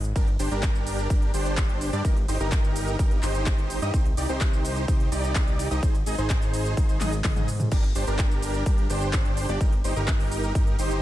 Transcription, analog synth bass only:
0.00 0.13 G#1 loud
0.16 0.37 G1 loud
0.39 0.49 G1 loud
0.51 1.08 G1 medium
1.10 1.31 G1 loud
1.34 1.91 G1 loud
1.93 2.02 G2 loud
2.05 2.26 G1 loud
2.28 2.38 G1 medium
2.40 2.97 G1 loud
2.99 3.21 G1 loud
3.23 3.80 G1 loud
3.82 3.91 G2 loud
3.94 4.15 C2 loud
4.17 4.27 C2 loud
4.29 4.86 C2 loud
4.88 5.09 C2 medium
5.12 5.69 C2 loud
5.71 5.80 C2 loud
5.83 6.04 G#1 loud
6.06 6.16 G#1 medium
6.18 6.75 G#1 loud
6.77 6.99 G#1 loud
7.01 7.22 G#1 loud
7.25 7.34 G#1 medium
7.36 7.69 G#2 loud
7.72 7.93 G1 loud
7.95 8.05 G1 loud
8.07 8.64 G1 loud
8.66 8.87 G1 loud
8.90 9.47 G1 loud
9.49 9.58 G1 loud
9.61 9.82 G1 loud
9.84 9.94 G1 loud
9.96 10.53 G1 loud
10.55 10.76 G1 medium
10.79 11.02 G1 loud

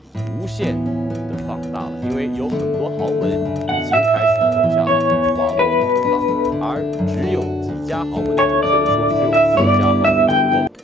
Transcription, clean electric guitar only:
3.69 3.93 F#5 medium
3.93 4.15 E5 medium
4.17 4.86 E5 medium
4.87 5.60 C#5 medium
5.59 6.48 B4 medium
8.39 8.61 C#5 medium
8.63 9.32 D5 medium
9.33 9.57 E5 medium
9.57 10.04 D5 medium
10.05 10.26 E5 medium
10.29 10.67 G5 medium

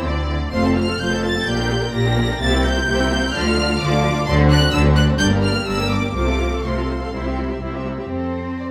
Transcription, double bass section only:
0.05 0.53 D2 medium
0.53 0.95 F1 medium
1.00 1.42 F1 medium
1.47 1.89 A#1 medium
1.94 2.36 A#1 medium
2.41 2.83 C2 medium
2.89 3.29 C2 medium
3.35 3.75 D2 medium
3.81 4.21 D2 loud
4.27 4.68 D2 loud
4.73 5.14 D2 loud
5.19 5.61 G1 medium
5.66 6.09 G1 medium
6.15 6.58 C2 medium
6.64 7.07 C2 medium
7.13 7.56 C2 medium
7.61 8.05 C2 medium
8.10 8.70 F2 medium

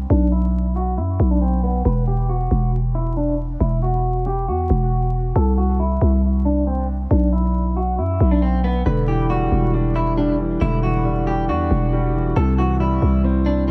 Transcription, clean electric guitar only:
0.10 0.27 D4 medium
0.32 0.73 E4 medium
0.76 0.93 F#4 medium
0.98 1.29 E4 medium
1.31 1.39 D4 medium
1.41 1.59 C4 medium
1.64 1.81 B3 loud
1.85 2.02 B4 loud
2.07 2.25 G4 medium
2.29 2.70 F#4 medium
2.95 3.12 E4 medium
3.17 3.34 D4 medium
3.61 3.78 E4 loud
3.82 4.24 F#4 medium
4.26 4.43 G4 medium
4.48 5.32 F#4 medium
5.36 5.53 A4 loud
5.58 5.75 F#4 medium
5.80 6.21 E4 medium
6.45 6.62 D4 medium
6.67 6.84 C4 medium
7.11 7.28 D4 loud
7.33 7.74 E4 medium
7.76 7.94 F#4 medium
7.98 8.29 E4 medium
8.31 8.40 D4 medium
8.42 8.59 C4 medium
8.64 8.81 B3 medium
8.86 9.03 B4 loud
9.08 9.25 G4 medium
9.30 9.71 F#4 medium
9.96 10.13 E4 medium
10.17 10.35 D4 medium
10.61 10.78 E4 loud
10.83 11.24 F#4 medium
11.27 11.44 G4 medium
11.49 12.33 F#4 medium
12.36 12.54 A4 loud
12.58 12.76 F#4 medium
12.80 13.21 E4 medium
13.46 13.63 D4 medium

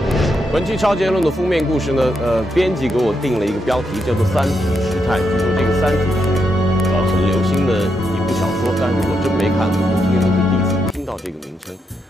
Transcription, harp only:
0.00 1.11 D4 soft
0.11 0.60 D3 soft
0.61 1.61 D3 soft
1.12 2.10 D4 soft
1.62 3.11 D3 soft
2.12 2.60 D4 soft
2.62 3.60 D4 soft
3.12 4.16 D3 soft
3.62 4.15 D4 soft
4.11 4.58 F#2 soft
4.59 5.56 F#2 soft
5.09 6.05 F#3 soft
5.58 7.01 F#2 soft
6.06 6.52 F#3 soft
6.53 7.50 F#3 soft
7.02 7.97 F#2 soft
7.51 8.93 F#3 soft
7.99 8.45 F#2 medium
8.47 9.41 F#2 soft
8.94 9.89 F#3 soft
9.43 10.85 F#2 soft
9.90 10.37 F#3 soft
10.38 10.90 F#3 soft
10.86 10.90 F#2 medium

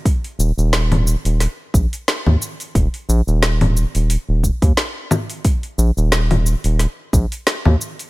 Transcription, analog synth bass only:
0.39 0.52 D#1 loud
0.58 1.16 D#1 loud
1.25 1.47 D#1 medium
1.74 1.87 A#1 medium
2.26 2.37 D#2 medium
2.75 2.88 D#1 loud
3.09 3.21 A#1 loud
3.27 3.85 D#1 loud
3.95 4.17 D#1 medium
4.29 4.50 D#1 medium
4.62 4.73 D#2 loud
5.78 5.91 A#1 loud
5.97 6.55 D#1 loud
6.64 6.86 D#1 medium
7.13 7.26 A#1 medium
7.66 7.76 D#2 medium

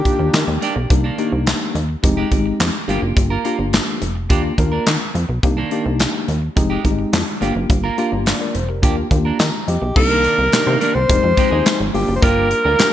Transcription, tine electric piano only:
0.05 0.46 A#3 medium
0.05 0.47 D4 medium
0.05 0.47 F4 medium
0.05 0.47 G4 medium
0.90 1.04 A#3 medium
0.90 1.04 D4 medium
0.90 1.04 D#4 medium
0.90 1.04 G4 medium
1.18 1.73 A#3 medium
1.18 1.73 D4 medium
1.18 1.74 D#4 medium
1.18 1.74 G4 medium
2.03 2.26 G#3 medium
2.03 2.26 C4 medium
2.03 2.26 D#4 medium
2.03 2.26 G4 loud
2.31 2.73 G#3 medium
2.31 2.73 C4 medium
2.31 2.73 D#4 medium
2.31 2.73 G4 medium
2.88 3.33 A#3 medium
2.88 3.34 D4 medium
2.88 3.34 F4 medium
2.88 3.34 G4 medium
3.45 4.00 A#3 medium
3.45 4.00 D4 medium
3.45 4.00 F4 medium
3.45 4.00 G4 medium
4.30 4.53 A#3 medium
4.30 4.53 D4 medium
4.30 4.53 F4 medium
4.30 4.53 G4 loud
4.58 4.99 A#3 medium
4.58 4.99 D4 medium
4.58 5.00 F4 medium
4.58 5.00 A#4 medium
5.43 5.57 A#3 medium
5.43 5.57 D4 medium
5.43 5.57 D#4 medium
5.43 5.57 G4 medium
5.71 6.26 A#3 medium
5.71 6.27 D4 medium
5.71 6.27 D#4 medium
5.71 6.27 G4 loud
6.56 6.79 G#3 medium
6.56 6.79 C4 medium
6.56 6.79 D#4 medium
6.56 6.79 G4 medium
6.85 6.91 G3 medium
6.85 7.26 C4 medium
6.85 7.26 D#4 medium
6.85 7.26 G4 medium
6.91 7.29 G#3 medium
7.41 7.87 A#3 medium
7.41 7.87 D4 medium
7.41 7.87 F4 medium
7.41 7.87 G4 medium
7.98 8.53 A#3 medium
7.98 8.53 D4 medium
7.98 8.53 F4 medium
7.98 8.27 G4 loud
8.26 8.39 D5 soft
8.26 8.40 F5 medium
8.41 8.54 A#4 medium
8.41 8.54 D5 medium
8.55 8.68 C5 medium
8.69 8.82 G4 medium
8.69 8.96 A#4 medium
8.83 9.05 A#3 medium
8.83 9.05 D4 medium
8.83 9.06 F4 medium
8.83 9.06 G4 loud
9.11 9.52 A#3 medium
9.11 9.52 D4 medium
9.11 9.52 F4 medium
9.11 9.53 G4 medium
9.40 9.66 A#5 medium
9.68 9.94 D#5 medium
9.96 10.23 A#3 medium
9.96 10.23 D4 medium
9.96 10.24 D#4 medium
9.96 10.24 G4 medium
10.52 10.94 A#3 medium
10.52 10.94 D4 medium
10.52 10.94 D#4 medium
10.52 10.94 G4 medium
11.09 11.32 G#3 medium
11.09 11.32 C4 medium
11.09 11.32 D#4 medium
11.09 11.32 G4 medium
11.37 11.79 G#3 medium
11.37 11.79 C4 medium
11.37 11.79 D#4 medium
11.37 11.79 G4 medium
11.94 12.62 A#3 medium
11.94 12.62 D4 medium
11.94 12.62 F4 medium
11.94 12.62 G4 medium
12.79 12.93 A#3 medium
12.79 12.93 D4 medium
12.79 12.93 F4 medium
12.79 12.93 G4 medium

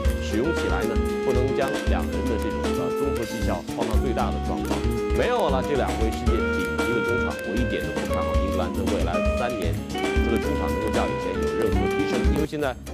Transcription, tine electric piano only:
0.00 0.17 G#3 medium
0.00 0.17 A#3 medium
0.00 0.17 C#4 medium
0.00 0.18 F4 medium
0.30 0.71 G#3 medium
0.30 0.71 A#3 medium
0.30 0.71 C#4 medium
0.30 0.72 G4 medium
0.83 1.34 G#3 medium
0.83 1.34 A#3 medium
0.83 1.34 C#4 medium
0.83 1.34 F4 medium
1.48 1.87 G#3 medium
1.48 1.87 A#3 medium
1.48 1.87 C#4 medium
1.48 1.87 F4 medium
1.86 2.49 A3 medium
1.86 2.49 C4 medium
1.86 2.49 E4 medium
1.86 2.50 G4 medium
2.65 3.15 A3 medium
2.65 3.16 C4 medium
2.65 3.16 E4 medium
2.65 3.16 G4 medium
3.29 3.70 A3 medium
3.29 3.70 C4 medium
3.29 3.70 E4 medium
3.29 3.70 A4 medium
3.79 3.93 A3 medium
3.79 3.94 C4 medium
3.79 3.94 E4 medium
3.79 3.94 F#4 medium
3.93 4.35 G#3 medium
3.93 4.36 B3 medium
3.93 4.36 D#4 medium
3.93 4.36 F#4 medium
4.46 4.86 G#3 medium
4.46 4.87 B3 medium
4.46 4.87 D#4 medium
4.46 4.87 F#4 medium
4.96 5.48 G#3 medium
4.96 5.48 B3 medium
4.96 5.49 D#4 medium
4.96 5.48 G#4 medium
5.62 6.13 G#3 medium
5.62 6.13 B3 medium
5.62 6.14 D#4 medium
5.62 6.14 F5 medium
6.26 6.68 G#3 medium
6.26 6.68 A#3 medium
6.26 6.68 C#4 medium
6.26 6.68 F4 medium
6.80 7.31 G#3 medium
6.80 7.31 A#3 medium
6.80 7.31 C#4 medium
6.80 7.31 D#4 medium
7.45 7.85 G#3 medium
7.45 7.85 A#3 medium
7.45 7.86 C#4 medium
7.45 7.86 F4 medium
7.97 8.47 G#3 medium
7.97 8.47 A#3 medium
7.97 8.48 C#4 medium
7.97 8.48 G#4 medium
8.59 9.01 G#3 medium
8.59 9.01 A#3 medium
8.59 9.02 C#4 medium
8.59 9.02 F4 medium
9.12 9.63 G#3 medium
9.12 9.63 A#3 medium
9.12 9.64 C#4 medium
9.12 9.64 G#4 medium
9.76 10.16 G#3 medium
9.76 10.16 A#3 medium
9.76 10.17 C#4 medium
9.76 10.17 G#4 medium
10.14 10.78 G3 medium
10.14 10.78 A3 medium
10.14 10.79 C4 medium
10.14 10.79 E4 medium
10.93 11.45 G3 medium
10.93 11.45 A3 medium
10.93 11.45 C4 medium
10.93 11.46 E4 medium
11.58 11.99 G3 medium
11.58 12.00 A3 medium
11.58 12.00 C4 medium
11.58 12.01 D4 medium
12.10 12.24 G3 medium
12.10 12.24 A3 medium
12.10 12.24 C4 medium
12.10 12.25 E4 medium
12.24 12.45 F#3 medium
12.24 12.45 G#3 medium
12.24 12.45 B3 medium
12.24 12.45 D#4 medium

